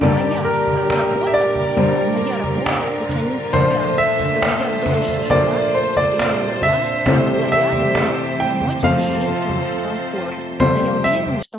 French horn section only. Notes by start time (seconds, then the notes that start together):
0.01 G3 G4
3.54 A3 A4
7.07 G3 G4
8.83 F3 F4